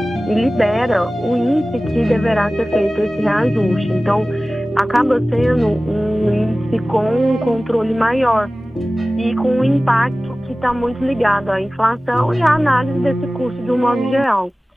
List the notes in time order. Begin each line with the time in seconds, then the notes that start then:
Already playing: A#1 F2 G#3 F4 G#4 D5 F5 G5
0.14 G#3 F5
0.34 F2
0.54 D5
0.75 G#4
0.96 F5
1.18 G#4
1.38 F4
1.60 F2
1.83 D#2 D#5
2.07 G3
2.29 A#4
2.51 G4
2.73 D#5
2.96 G4
3.17 D3
3.40 A#2
3.62 G3
3.83 A#2
4.06 A#4
4.27 G4
4.49 D5
4.72 G4
4.93 D4
5.16 A#2
5.37 D#2 F3
6.21 A#2
7.06 C4
7.48 A#3
8.75 F2 A3
9.60 C3 G3
10.47 F3
12.11 A#2 F3
12.94 F3
13.75 C4
14.18 A#3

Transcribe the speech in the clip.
e libera o índice que deverá ser feito esse reajuste. Então, acaba sendo um índice com um controle maior e com um impacto que está muito ligado à inflação e à análise desse custo de um modo geral.